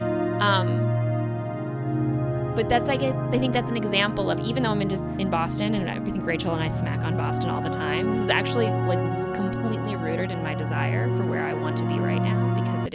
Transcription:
0.00 0.60 D#2 medium
0.00 0.64 A#2 medium
0.00 0.63 F#3 medium
0.00 6.33 D#4 medium
0.00 5.46 F4 medium
0.63 10.31 D#2 medium
0.81 5.46 C3 medium
0.87 5.47 G#3 medium
5.61 11.50 C#4 medium
5.69 12.86 A#2 medium
5.85 12.86 F#3 medium
6.13 10.33 F#4 medium
10.58 12.86 F4 medium
10.79 12.86 D#4 medium

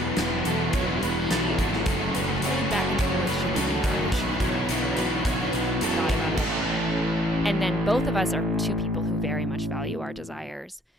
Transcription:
0.00 0.11 E1 medium
0.00 0.44 E2 loud
0.00 0.44 B2 loud
0.00 0.15 E3 medium
0.00 0.17 F#3 medium
0.00 0.15 B3 loud
0.00 0.17 B3 medium
0.00 0.17 E4 medium
0.00 0.18 E4 medium
0.00 0.18 F#4 loud
0.00 0.45 B4 medium
0.16 0.41 E1 medium
0.16 0.72 E3 medium
0.16 0.47 F#3 medium
0.16 0.45 B3 medium
0.16 0.43 E4 medium
0.16 0.44 F#4 medium
0.16 snare loud
0.16 closed hi-hat medium
0.44 0.69 E1 medium
0.44 0.71 E3 medium
0.44 0.75 F#3 medium
0.44 0.75 B3 medium
0.44 0.75 E4 medium
0.44 0.75 F#4 medium
0.44 0.74 A4 medium
0.44 closed hi-hat medium
0.73 0.97 E1 medium
0.73 1.29 E3 medium
0.73 1.04 F#3 medium
0.73 1.03 B3 medium
0.73 1.01 E4 loud
0.73 1.32 F#4 medium
0.73 1.02 C#5 medium
0.73 kick loud
0.73 closed hi-hat medium
1.02 1.26 E1 medium
1.02 1.31 F#3 medium
1.02 1.32 B3 medium
1.02 1.32 E4 medium
1.02 1.30 B4 medium
1.02 closed hi-hat medium
1.30 1.54 B1 medium
1.30 1.85 E3 medium
1.30 1.61 F#3 medium
1.30 1.60 B3 medium
1.30 1.57 E4 medium
1.30 1.57 F#4 medium
1.30 1.86 A4 medium
1.30 snare loud
1.30 closed hi-hat medium
1.57 1.81 G#1 medium
1.57 1.86 E3 medium
1.57 1.86 B3 medium
1.57 1.85 E4 medium
1.57 1.88 F#4 medium
1.57 kick medium
1.57 closed hi-hat medium
1.62 1.88 F#3 medium
1.73 snare soft
1.86 2.10 F#1 medium
1.86 2.43 F#2 medium
1.86 2.43 C#3 medium
1.86 2.17 F#3 medium
1.86 2.16 A3 medium
1.86 2.14 C#4 medium
1.86 2.15 A4 medium
1.86 kick loud
1.86 closed hi-hat medium
1.90 2.14 F#4 loud
2.14 2.39 F#1 medium
2.14 2.42 F#3 medium
2.14 2.43 A3 medium
2.14 2.43 C#4 medium
2.14 2.45 F#4 medium
2.14 2.71 B4 medium
2.14 closed hi-hat medium
2.42 2.66 F#1 medium
2.42 2.74 F#3 medium
2.42 2.73 A3 medium
2.42 2.71 C#4 medium
2.42 2.71 F#4 medium
2.42 closed hi-hat medium
2.71 2.94 F#1 medium
2.71 2.99 F#3 medium
2.71 3.00 A3 medium
2.71 3.00 C#4 medium
2.71 3.01 F#4 medium
2.71 2.99 A4 medium
2.71 closed hi-hat medium
2.99 3.23 F#1 medium
2.99 3.55 F#2 medium
2.99 3.56 C#3 medium
2.99 3.30 F#3 medium
2.99 3.29 A3 medium
2.99 3.28 C#4 loud
2.99 3.27 F#4 medium
2.99 3.27 C#5 medium
2.99 kick loud
2.99 closed hi-hat medium
3.27 3.52 F#1 medium
3.27 3.55 A3 medium
3.27 3.57 C#4 medium
3.27 3.57 F#4 medium
3.27 3.55 B4 medium
3.27 closed hi-hat medium
3.32 3.54 F#3 medium
3.55 3.80 C#2 medium
3.55 3.87 F#3 medium
3.55 3.85 A3 medium
3.55 3.85 C#4 medium
3.55 3.83 F#4 medium
3.55 4.12 A4 medium
3.55 closed hi-hat medium
3.84 4.07 F#1 medium
3.84 4.12 A3 medium
3.84 4.11 C#4 medium
3.84 4.11 F#4 medium
3.84 kick medium
3.84 closed hi-hat medium
3.88 4.13 F#3 medium
4.12 4.36 B1 medium
4.12 4.68 B2 medium
4.12 4.67 E3 medium
4.12 4.42 B3 medium
4.12 4.40 E4 medium
4.12 4.39 F#4 medium
4.12 4.40 B4 medium
4.12 kick loud
4.12 closed hi-hat medium
4.40 4.64 B1 medium
4.40 4.68 B3 medium
4.40 4.69 E4 medium
4.40 4.70 F#4 medium
4.40 4.97 C#5 medium
4.40 kick medium
4.40 closed hi-hat medium
4.68 4.93 B1 medium
4.68 5.24 E3 medium
4.68 4.99 B3 medium
4.68 4.98 E4 medium
4.68 4.95 F#4 medium
4.68 closed hi-hat medium
4.97 5.21 B1 medium
4.97 5.25 B3 medium
4.97 5.26 E4 medium
4.97 5.27 F#4 medium
4.97 5.25 B4 medium
4.97 closed hi-hat medium
5.25 5.49 B1 medium
5.25 5.82 B2 medium
5.25 5.80 E3 medium
5.25 5.54 B3 medium
5.25 5.52 E4 medium
5.25 5.50 F#4 loud
5.25 5.54 C#5 medium
5.25 kick loud
5.25 closed hi-hat medium
5.52 5.78 B1 medium
5.52 5.81 B3 medium
5.52 5.82 E4 medium
5.52 5.83 F#4 medium
5.52 5.82 B4 medium
5.52 closed hi-hat medium
5.81 6.06 F#2 medium
5.81 6.37 E3 medium
5.81 6.10 B3 medium
5.81 6.09 E4 medium
5.81 6.07 F#4 medium
5.81 6.37 A4 medium
5.81 closed hi-hat medium
6.08 6.33 G#1 medium
6.08 6.38 B3 soft
6.08 6.37 E4 medium
6.08 6.36 F#4 medium
6.08 kick medium
6.08 closed hi-hat medium
6.37 9.88 A1 medium
6.37 9.91 A2 medium
6.37 9.92 E3 medium
6.37 9.93 A3 medium
6.37 9.93 C#4 medium
6.37 9.94 E4 medium
6.37 7.17 A4 medium
6.37 9.95 A4 loud
6.37 kick medium
6.37 crash medium

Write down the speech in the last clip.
we played back and forth should we leave early should we not leave early? And we we thought about it a lot. And then both of us are two people who very much value our desires.